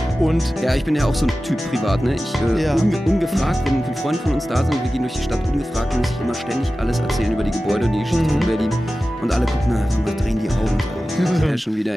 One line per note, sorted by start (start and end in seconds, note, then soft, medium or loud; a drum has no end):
0.00 0.50 B1 medium
0.00 0.74 D3 medium
0.00 0.67 A3 medium
0.00 1.14 B3 loud
0.00 0.98 D4 medium
0.00 0.67 E4 medium
0.00 0.67 B4 medium
0.00 0.35 E5 medium
0.09 0.25 E3 medium
0.09 kick loud
0.09 low conga medium
0.09 cabasa soft
0.26 0.38 E3 medium
0.39 0.68 E3 medium
0.39 cabasa medium
0.56 0.74 G3 loud
0.56 cabasa soft
0.69 0.82 E1 loud
0.69 3.05 C3 medium
0.69 0.84 E3 medium
0.69 3.05 G3 medium
0.69 3.05 D4 medium
0.69 3.05 E4 medium
0.69 kick loud
0.69 cabasa soft
0.85 1.43 E3 medium
0.98 1.12 E1 medium
0.98 1.28 D4 medium
0.98 low conga medium
0.98 cabasa medium
1.15 1.26 E1 loud
1.15 1.74 B3 medium
1.15 cabasa medium
1.28 2.17 D4 medium
1.28 kick loud
1.28 cross-stick medium
1.28 cabasa soft
1.45 1.57 E3 medium
1.58 1.87 E3 loud
1.58 cabasa medium
1.75 3.53 B3 loud
1.75 cabasa soft
1.88 2.03 E3 medium
1.88 kick loud
1.88 low conga medium
1.88 cabasa soft
2.05 2.15 E1 medium
2.05 2.38 E3 medium
2.17 3.36 D4 medium
2.17 cabasa medium
2.34 2.45 E1 medium
2.34 3.12 D3 medium
2.34 cross-stick medium
2.34 cabasa medium
2.47 2.63 E3 medium
2.47 kick loud
2.47 cabasa soft
2.64 2.74 D1 loud
2.64 2.76 E3 medium
2.77 3.06 E3 medium
2.77 low conga medium
2.77 cabasa medium
2.93 3.12 G3 loud
2.93 cabasa soft
3.07 5.42 D3 medium
3.07 3.22 E3 medium
3.07 5.42 A3 medium
3.07 5.42 E4 medium
3.07 7.78 F#4 medium
3.07 3.38 E5 loud
3.07 kick loud
3.07 cabasa soft
3.23 3.82 E3 medium
3.36 3.49 E1 medium
3.36 3.66 D4 medium
3.36 3.95 F#5 loud
3.36 cabasa medium
3.53 3.63 E1 loud
3.53 4.13 B3 medium
3.53 cabasa soft
3.66 4.56 D4 medium
3.66 kick loud
3.66 cross-stick medium
3.66 low conga medium
3.66 cabasa soft
3.83 3.95 E3 medium
3.95 4.25 E3 loud
3.95 4.27 F#5 loud
3.95 cabasa medium
4.13 5.90 B3 loud
4.13 cabasa soft
4.25 4.41 E3 medium
4.25 4.56 E5 loud
4.25 kick loud
4.25 cabasa soft
4.43 4.75 E3 medium
4.55 4.68 E2 loud
4.55 5.74 D4 medium
4.55 5.14 F#5 loud
4.55 low conga medium
4.55 cabasa medium
4.72 5.49 D3 medium
4.72 cross-stick medium
4.72 cabasa soft
4.85 5.01 E3 medium
4.85 kick loud
4.85 cabasa soft
5.02 5.14 E3 medium
5.15 5.28 D1 medium
5.15 5.43 E3 medium
5.15 cabasa medium
5.31 5.41 E1 loud
5.31 5.49 F#3 loud
5.31 cabasa soft
5.44 5.57 E1 loud
5.44 7.79 E3 medium
5.44 5.60 E3 medium
5.44 7.79 B3 medium
5.44 7.80 G4 medium
5.44 kick loud
5.44 cabasa soft
5.61 6.19 E3 medium
5.74 5.87 E1 medium
5.74 6.03 D4 medium
5.74 cabasa medium
5.90 6.01 E1 loud
5.90 6.50 B3 medium
5.90 djembe slap medium
5.90 cabasa soft
6.04 6.92 D4 medium
6.04 kick loud
6.04 cross-stick medium
6.04 low conga medium
6.04 cabasa soft
6.20 6.32 E3 medium
6.20 djembe bass medium
6.33 6.62 E3 loud
6.33 6.61 G5 loud
6.33 cabasa medium
6.50 8.28 B3 loud
6.50 djembe slap soft
6.50 cabasa soft
6.63 6.79 E3 medium
6.63 7.24 F#5 medium
6.63 kick loud
6.63 cabasa soft
6.79 6.90 E1 medium
6.79 7.13 E3 medium
6.93 8.11 D4 medium
6.93 low conga medium
6.93 cabasa medium
7.09 7.20 E1 loud
7.09 7.87 D3 medium
7.09 cross-stick medium
7.09 djembe slap soft
7.09 djembe tone medium
7.09 cabasa soft
7.22 7.38 E3 medium
7.22 7.53 E5 medium
7.22 kick loud
7.22 cabasa soft
7.39 7.49 D1 loud
7.39 7.51 E3 medium
7.39 djembe slap soft
7.39 djembe tone medium
7.52 7.81 E3 medium
7.52 7.81 F#5 loud
7.52 cabasa medium
7.68 7.87 G3 loud
7.68 djembe tone soft
7.68 djembe bass medium
7.68 cabasa soft
7.82 7.97 E3 medium
7.82 10.17 A3 medium
7.82 10.17 E4 medium
7.82 10.17 B4 medium
7.82 8.37 A5 loud
7.82 kick loud
7.82 low conga medium
7.82 cabasa soft
7.99 8.57 E3 medium
8.11 8.24 E1 medium
8.11 8.41 D4 medium
8.11 cabasa medium
8.28 8.38 E1 loud
8.28 8.87 B3 medium
8.28 djembe slap medium
8.28 cabasa soft
8.41 9.30 D4 medium
8.41 kick loud
8.41 cross-stick medium
8.41 cabasa soft
8.58 8.70 E3 medium
8.58 djembe bass loud
8.71 9.00 E3 loud
8.71 8.78 B5 loud
8.71 djembe slap soft
8.71 low conga medium
8.71 cabasa medium
8.87 10.66 B3 loud
8.87 djembe slap medium
8.87 cabasa soft
9.01 9.16 E3 medium
9.01 9.29 B5 loud
9.01 kick loud
9.01 cabasa soft
9.17 9.50 E3 medium
9.30 10.01 B1 medium
9.30 10.49 D4 medium
9.30 9.86 G5 medium
9.30 cabasa medium
9.47 10.25 D3 medium
9.47 cross-stick medium
9.47 cabasa soft
9.60 9.76 E3 medium
9.60 kick loud
9.60 low conga medium
9.60 cabasa soft
9.77 9.89 E3 medium
9.90 10.19 E3 medium
9.90 cabasa medium
10.07 10.25 G3 loud
10.07 djembe slap medium
10.07 djembe bass medium
10.07 cabasa soft
10.19 10.33 E1 loud
10.19 11.46 C3 medium
10.19 10.35 E3 medium
10.19 11.46 G3 medium
10.19 11.46 D4 medium
10.19 11.46 E4 medium
10.19 kick loud
10.19 cabasa soft
10.37 10.95 E3 medium
10.49 10.62 E1 medium
10.49 10.79 D4 medium
10.49 low conga medium
10.49 cabasa medium
10.66 10.76 E1 loud
10.66 11.25 B3 medium
10.66 djembe slap medium
10.66 cabasa soft
10.79 11.46 D4 medium
10.79 kick loud
10.79 cross-stick medium
10.79 cabasa soft
10.96 11.08 E3 medium
10.96 djembe bass medium
11.09 11.37 E3 loud
11.09 cabasa medium
11.25 11.46 B3 loud
11.25 djembe slap soft
11.25 cabasa soft
11.38 11.46 E3 medium
11.38 kick loud
11.38 low conga medium
11.38 cabasa soft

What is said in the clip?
Und Ja, ich bin ja auch so ein Typ privat, ne? Ich, äh, Ja. unge ungefragt, wenn, wenn Freunde von uns da sind und wir gehen durch die Stadt, ungefragt muss ich immer ständig alles erzählen über die Gebäude und die Geschichte Mhm. von Berlin. Und alle gucken dann einfach mal, drehen die Augen und so, oh, der schon wieder,